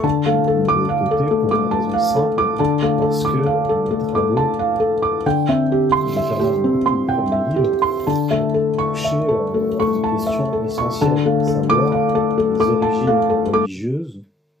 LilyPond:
<<
  \new Staff \with { instrumentName = "Felt piano" } { \time 3/4 \key d \minor \tempo 4 = 66 a''16 f''16 a'8 f''16 a'16 a16 d'''16 a''16 f''16 a'16 d'''16 | a''16 f''16 a'16 d'''16 f''16 a'16 a16 d'''16 a''16 f''16 a'16 d'''16 | g''16 e''16 g'8 e''16 g'16 c'16 c'''16 g''16 e''16 g'16 c'''16 | a''16 e''16 a'8 e''16 a'16 a16 cis'''16 a''16 e''16 a'16 cis'''16 |
a''16 f''16 a'8 f''16 a'16 a16 d'''16 a''16 f''16 a'16 d'''16 | }
  \new Staff \with { instrumentName = "Felt piano" } { \time 3/4 \key d \minor d16 a8 d'''8 r8 a8 r8. | d16 a8 r4 a8 r8. | d16 c'8 c'''8 r8 c'8 r8. | d16 a8 cis'''8 r8 a8 r8. |
d16 a8 <a d'''>8 a8 a8 a8 a16 | }
>>